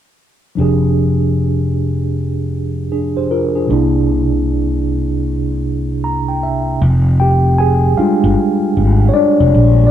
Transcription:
0.55 3.65 F1 medium
0.55 3.63 F3 medium
0.55 2.86 D4 medium
0.60 2.88 G4 medium
0.60 2.88 G#4 medium
2.92 3.15 D4 soft
2.92 3.14 G#4 soft
3.17 3.30 G4 soft
3.17 3.29 C5 medium
3.31 3.54 F4 medium
3.31 3.53 A#4 medium
3.55 3.70 D4 soft
3.55 3.92 G#4 medium
3.67 6.77 C2 medium
3.67 6.75 C3 medium
3.67 6.76 A#3 medium
3.71 6.77 D4 medium
3.71 6.78 E4 medium
6.04 6.26 A#5 medium
6.29 6.41 G5 medium
6.43 6.78 E5 medium
6.82 7.93 F1 loud
7.20 7.56 G4 medium
7.20 7.55 G5 medium
7.58 7.95 G#4 medium
7.58 7.98 G#5 loud
7.97 9.10 G3 medium
7.97 9.10 G#3 soft
7.97 9.11 D4 medium
7.97 8.72 F4 medium
7.97 8.71 F5 medium
7.97 muted fretless electric bass stroke soft
8.24 8.35 G1 medium
8.77 9.09 G#1 medium
9.09 9.14 C#5 medium
9.14 9.83 D4 medium
9.14 9.82 D5 loud
9.40 9.51 F1 medium
9.54 9.87 A#1 medium
9.87 9.91 D5 medium

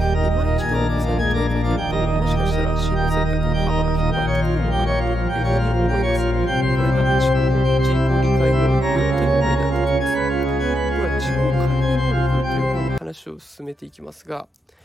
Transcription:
0.00 0.56 D#1 medium
0.00 0.56 D#2 medium
0.00 0.13 G3 medium
0.00 0.13 G5 medium
0.14 0.27 D#4 medium
0.14 0.28 A#4 medium
0.29 0.42 D#4 medium
0.44 0.57 A#2 medium
0.44 0.57 D#4 medium
0.59 1.74 A#1 medium
0.59 1.74 A#2 medium
0.59 0.72 G#5 medium
0.73 0.87 D4 medium
0.73 0.87 A#4 medium
0.89 1.02 D4 medium
1.04 1.17 F3 medium
1.04 1.17 D4 medium
1.19 1.32 G#3 medium
1.19 1.32 G#5 medium
1.34 1.46 D4 medium
1.34 1.47 A#4 medium
1.48 1.61 D4 medium
1.63 1.75 F3 medium
1.63 1.76 D4 medium
1.78 4.09 D#1 medium
1.78 4.09 D#2 medium
1.78 1.91 G5 loud
1.91 2.04 D#4 medium
1.91 2.05 A#4 medium
2.06 2.19 D#4 medium
2.21 2.34 A#2 medium
2.21 2.34 D#4 medium
2.36 2.49 G3 medium
2.36 2.49 G5 medium
2.51 2.64 D#4 medium
2.51 2.64 A#4 medium
2.66 2.79 D#4 medium
2.81 2.93 A#2 medium
2.81 2.94 D#4 medium
2.95 3.08 A#2 medium
2.95 3.08 G5 medium
3.10 3.22 D#4 medium
3.10 3.23 A#4 medium
3.24 3.37 D#4 medium
3.39 3.52 A#2 medium
3.39 3.52 D#4 medium
3.53 3.67 G3 medium
3.53 3.67 G5 medium
3.68 3.81 D#4 medium
3.68 3.81 A#4 medium
3.83 3.95 D#4 medium
3.97 4.10 A#2 medium
3.97 4.10 D#4 medium
4.12 5.27 A#1 medium
4.12 5.27 A#2 medium
4.12 4.25 G5 loud
4.27 4.40 C#5 medium
4.41 4.54 F4 medium
4.56 4.69 F3 medium
4.71 4.84 G3 medium
4.71 4.84 G5 medium
4.86 4.99 C#5 medium
5.00 5.13 F4 medium
5.15 5.28 F3 medium
5.29 6.43 A#1 medium
5.29 6.43 A#2 medium
5.29 5.42 G5 medium
5.44 5.57 G3 medium
5.44 5.57 C#5 medium
5.58 5.72 F4 medium
5.73 5.86 F3 medium
5.88 6.01 G3 medium
5.88 6.01 G5 medium
6.03 6.16 C#5 medium
6.17 6.30 F4 medium
6.32 6.45 F3 medium
6.47 8.78 C2 loud
6.47 8.78 C3 medium
6.47 6.60 G5 loud
6.62 6.75 C5 medium
6.77 6.89 E4 medium
6.91 7.03 G3 medium
7.05 7.18 G3 medium
7.05 7.18 G5 medium
7.19 7.32 C5 medium
7.34 7.47 E4 medium
7.49 7.62 G3 medium
7.64 7.77 C4 medium
7.64 7.77 G5 medium
7.79 7.92 C5 medium
7.93 8.06 E4 medium
8.08 8.21 G3 medium
8.22 8.36 G3 medium
8.22 8.36 G5 medium
8.38 8.51 C5 medium
8.52 8.66 E4 medium
8.67 8.79 G3 medium
8.81 9.96 C#2 medium
8.81 9.96 C#3 medium
8.81 8.95 A#5 loud
8.97 9.10 A#4 medium
9.11 9.24 F4 medium
9.26 9.39 C#4 medium
9.41 9.54 A#3 medium
9.41 9.54 A#5 medium
9.56 9.69 A#4 medium
9.71 9.84 F4 medium
9.85 9.98 C#4 medium
10.00 11.17 C#2 medium
10.00 11.17 C#3 medium
10.00 10.13 G#5 medium
10.15 10.28 B4 medium
10.29 10.43 F4 medium
10.44 10.58 G#3 medium
10.59 10.73 B3 medium
10.59 10.73 G#5 medium
10.75 10.88 B4 medium
10.91 11.04 F4 medium
11.06 11.18 G#3 medium
11.21 12.39 C2 medium
11.21 12.39 C3 medium
11.21 11.34 G#5 medium
11.36 11.50 C5 medium
11.52 11.65 F4 medium
11.67 11.80 C4 medium
11.81 11.95 C4 medium
11.81 11.95 G#5 medium
11.97 12.11 C5 medium
12.12 12.26 F4 medium
12.28 12.40 C4 medium
12.43 12.98 C2 medium
12.43 12.98 C3 medium
12.43 12.56 G5 medium
12.59 12.72 C5 medium
12.74 12.87 E4 medium
12.88 12.98 G3 medium

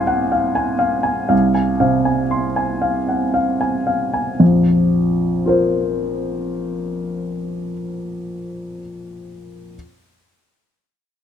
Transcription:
0.00 1.27 C2 medium
0.00 1.34 C5 soft
0.00 0.32 F5 soft
0.00 0.55 G#5 medium
0.00 1.34 C6 medium
0.07 0.33 F#5 soft
0.32 0.71 F5 soft
0.55 0.95 G#5 soft
0.79 1.20 F5 soft
1.03 1.45 G#5 soft
1.29 4.35 C2 soft
1.29 1.70 F5 soft
1.55 1.96 G#5 soft
1.80 2.61 C3 soft
1.80 2.21 F5 soft
2.05 2.46 G#5 soft
2.31 2.72 C6 soft
2.56 2.98 G#5 soft
2.82 3.23 F5 soft
3.09 3.34 F#5 soft
3.34 3.76 F5 soft
3.61 4.03 G#5 soft
3.87 4.30 F5 soft
4.14 4.40 G#5 soft
4.40 7.72 A#1 soft
4.40 7.72 F2 soft
5.46 8.78 F4 soft
5.46 8.80 A#4 soft
5.46 8.81 C5 soft

